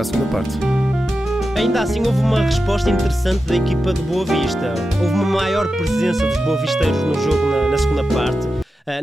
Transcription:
Already playing: upright bass D#2, upright piano G3 A#3 D4 D#4 F4
0.12 upright bass D2, upright piano G3 A#3 D4 D#4 G4, hi-hat pedal, ride
0.45 ride
0.60 upright bass C2, alto saxophone G4, ride
0.93 alto saxophone F4
1.08 upright bass A#1, alto saxophone G4, hi-hat pedal, ride
1.25 alto saxophone G#4, snare
1.40 alto saxophone G4, snare
1.56 upright bass D2, upright piano G#3 C4 D4 E4 F4, alto saxophone F4, snare, ride
1.88 alto saxophone G#3, kick
2.04 upright bass C2, alto saxophone C4, hi-hat pedal, ride
2.36 alto saxophone E4, ride
2.51 upright bass G1, alto saxophone F4, snare, ride
2.84 upright piano G3 B3 D4 F4 G4, kick
2.99 upright bass B1, hi-hat pedal, ride
3.31 snare, ride
3.47 upright bass C2, upright piano F3 A#3 D4 D#4 G4, ride
3.94 upright bass D#2, hi-hat pedal, ride
4.12 snare
4.27 upright piano F3 A#3 D4 D#4 G4, alto saxophone G4, snare, ride
4.43 upright bass F2, ride
4.47 alto saxophone F4
4.75 alto saxophone A#3, snare
4.91 upright bass G2, alto saxophone D4, hi-hat pedal, ride
5.24 alto saxophone G4
5.39 upright bass F#2, alto saxophone A4, ride
5.73 alto saxophone A#4
5.87 upright bass A2, alto saxophone B4, hi-hat pedal, ride
6.18 alto saxophone C#5, kick, ride
6.34 upright bass B2, alto saxophone D#5, ride
6.67 alto saxophone C#5
6.82 upright bass F#2, upright piano F#3 A3 C#4 D#4 G#4, alto saxophone B4, hi-hat pedal, ride
7.14 alto saxophone G#4, ride
7.30 upright bass E2, snare, ride
7.62 kick
7.78 upright bass C#2, hi-hat pedal, ride
8.10 upright piano F#3 B3 D#4 E4 G#4, snare, ride
8.26 upright bass B1, ride
8.58 kick

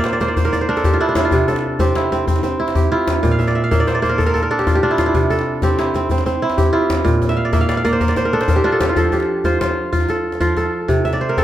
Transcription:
Already playing: kora A#2 A#3 C4 G4 D5 E5 F5 G5
0.04 kora C5, djembe slap
0.12 kora D5, djembe slap
0.20 kora A#3 C5, djembe slap, djembe tone
0.28 kora D5
0.37 kora C5, djembe bass
0.45 kora A#4, djembe slap
0.53 kora D5, djembe slap, djembe tone
0.61 kora C5, djembe slap
0.69 kora D4 A#4, djembe slap
0.77 kora A4, djembe slap
0.84 kora G4, djembe slap, djembe tone, djembe bass
0.92 kora F4, djembe slap
1.00 kora D4 E4
1.08 kora D4, djembe slap
1.15 kora E4, djembe slap, djembe tone
1.25 kora F4
1.31 kora C3, djembe bass
1.40 djembe slap
1.48 kora A4, djembe tone
1.56 djembe slap
1.79 kora C4 G4, djembe tone, djembe bass
1.95 kora E4, djembe slap
2.12 kora C4, djembe tone
2.28 kora C4, djembe bass
2.36 djembe slap
2.43 kora C4, djembe tone
2.60 kora E4
2.68 djembe slap
2.75 kora G4, djembe tone, djembe bass
2.92 kora E4 F4, djembe slap
3.08 djembe slap, djembe tone
3.23 kora A#2, djembe bass
3.31 kora F5, djembe slap
3.39 kora E5, djembe tone
3.47 kora D5, djembe slap
3.55 kora E5
3.64 kora F5
3.71 kora A#3 E5, djembe tone, djembe bass
3.80 kora D5
3.87 kora C5, djembe slap
3.95 kora D5
4.02 kora A#3 C5, djembe tone
4.09 kora A#4
4.18 kora A4, djembe bass
4.26 kora A#4, djembe slap
4.34 kora A4, djembe tone
4.43 kora A#4
4.51 kora D4 A4
4.59 kora G4, djembe slap
4.67 kora F4, djembe tone, djembe bass
4.75 kora G4
4.83 kora D4 F4, djembe slap
4.91 kora E4
4.98 kora F4, djembe slap, djembe tone
5.06 kora E4
5.14 kora C3, djembe bass
5.23 djembe slap
5.30 kora A4, djembe tone
5.39 djembe slap
5.62 kora C4 G4, djembe tone, djembe bass
5.79 kora E4, djembe slap
5.94 kora C4, djembe tone
6.10 kora C4, djembe bass
6.18 djembe slap
6.26 kora C4, djembe tone
6.42 kora E4
6.50 djembe slap
6.58 kora G4, djembe tone, djembe bass
6.73 kora E4 F4, djembe slap
6.90 djembe slap, djembe tone
7.04 kora A#2, djembe slap, djembe bass
7.22 djembe slap, djembe tone
7.29 kora E5, djembe slap
7.37 kora F5
7.45 kora D5
7.53 kora A#3 E5, djembe tone, djembe bass
7.61 kora F5
7.69 kora D5, djembe slap
7.77 kora F5
7.84 kora A#3 D5, djembe slap, djembe tone
7.93 kora C5
8.01 kora A#4, djembe slap, djembe bass
8.08 kora D5, djembe slap
8.16 kora C5, djembe slap, djembe tone
8.25 kora A#4
8.33 kora D4 A4
8.41 kora C5, djembe slap
8.48 kora A#4, djembe tone, djembe bass
8.56 kora G4
8.64 kora D4 F4, djembe slap
8.72 kora A4
8.81 kora G4, djembe slap, djembe tone
8.89 kora F4
8.96 kora F3 A4, djembe bass
9.12 kora G4, djembe tone
9.20 djembe slap
9.36 djembe slap
9.44 kora F4 C5, djembe bass
9.61 kora F4, djembe slap, djembe tone
9.93 kora F4, djembe bass
10.00 djembe slap
10.09 kora A4, djembe tone
10.32 djembe slap
10.40 kora F3 F4, djembe bass
10.57 kora A4, djembe tone
10.64 djembe slap
10.88 kora C3, djembe bass
11.05 kora E5, djembe tone
11.13 kora D5, djembe slap
11.21 kora C5
11.29 kora A#4, djembe slap
11.37 kora C4 A4, djembe bass

